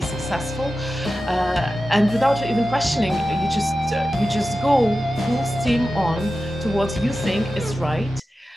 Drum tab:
HH |o---o---o---o---|o---o---o---o---|
SD |----o-------o---|----o-------o---|
BD |o-----o----o----|o-----o----o----|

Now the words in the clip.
successful. Uh, and without even questioning you just uh, you just go full steam on towards what you think is right.